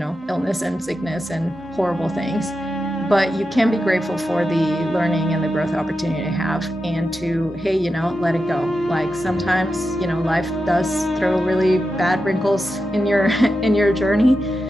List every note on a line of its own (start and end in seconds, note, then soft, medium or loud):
0.00 14.69 C2 medium
0.00 14.69 D#3 medium
0.00 8.01 G3 medium
0.00 1.29 C4 medium
0.00 14.69 D#4 medium
0.00 14.69 D#5 medium
0.21 14.69 D#4 medium
1.26 3.55 C#4 medium
1.26 14.69 D#5 medium
1.89 14.69 C5 medium
3.53 6.89 D#4 loud
7.99 14.69 G#3 medium
7.99 9.63 F4 loud
9.68 10.26 F4 loud
10.24 10.32 D#4 medium
10.31 10.39 F4 medium
10.38 11.90 D#4 loud
11.92 12.50 C#4 medium
12.48 14.69 C4 medium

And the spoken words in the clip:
know illness and sickness and horrible things but you can be grateful for the learning and the growth opportunity to have and to hey you know let it go like mm-hmm. sometimes you know life does throw really bad wrinkles in your in your journey